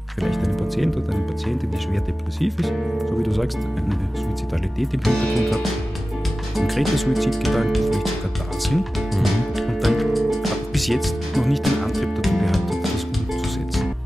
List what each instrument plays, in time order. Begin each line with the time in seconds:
0.20 nylon-string guitar D3 F3 A3 D4 E4 A4
1.11 nylon-string guitar A3 D4 E4 A4
1.72 nylon-string guitar A3 D4 E4 A4
2.63 nylon-string guitar A#2 D3 A3 D4 F4 A4
3.54 nylon-string guitar A3 D4 F4 A4
4.14 nylon-string guitar A3 D4 F4 A4
5.05 nylon-string guitar D3 A3 D4 F4 A4, kick, crash
5.36 shaker
5.51 nylon-string guitar D4 F4 A4, shaker
5.65 snare, shaker
5.95 kick, shaker
6.11 nylon-string guitar D4 F4 A4
6.25 kick, shaker
6.42 snare
6.55 nylon-string guitar A3 D4 F4 A4, shaker
6.71 shaker
6.85 nylon-string guitar A3 D4 F4 A4, snare, shaker
7.15 nylon-string guitar A3 D4 F4 A4, shaker
7.32 shaker
7.45 nylon-string guitar D3 A3 D4 F4 A4, kick, shaker
7.75 kick, shaker
7.91 nylon-string guitar D4 F4 A4, shaker
8.05 snare, shaker
8.35 kick, shaker
8.51 nylon-string guitar D4 F4 A4, shaker
8.65 kick, shaker
8.94 nylon-string guitar A3 D4 F4 A4, kick, shaker
9.12 shaker
9.24 nylon-string guitar A3 D4 F4 A4, snare, shaker
9.53 nylon-string guitar A3 D4 F4 A4, shaker
9.84 nylon-string guitar A#2 D3 A3 D4 F4 A4, kick, shaker
10.16 shaker
10.30 nylon-string guitar A3 D4 F4 A4, shaker
10.45 snare, shaker
10.74 kick, shaker
10.90 nylon-string guitar A3 D4 F4 A4, shaker
11.04 kick, shaker
11.21 snare
11.33 nylon-string guitar A3 D4 F4 A4, shaker
11.63 nylon-string guitar A3 D4 F4 A4, snare, shaker
11.93 nylon-string guitar A3 D4 F4 A4, shaker
12.24 nylon-string guitar F3 G3 C4 F4 A4, kick, shaker
12.54 kick, shaker
12.70 nylon-string guitar C4 F4 A4, shaker
12.84 snare, shaker
13.14 kick, shaker
13.29 nylon-string guitar C4 F4 A4, shaker
13.44 kick, shaker
13.72 nylon-string guitar G3 C4 F4 A4, kick, shaker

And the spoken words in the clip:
vielleicht einen Patient oder eine Patientin, die schwer depressiv ist, so wie du sagst, eine Suizidalität im Hintergrund hat, konkrete Suizidgedanken vielleicht sogar da sind Mhm. und dann aber bis jetzt noch nicht den Antrieb dazu gehabt hat, das umzusetzen.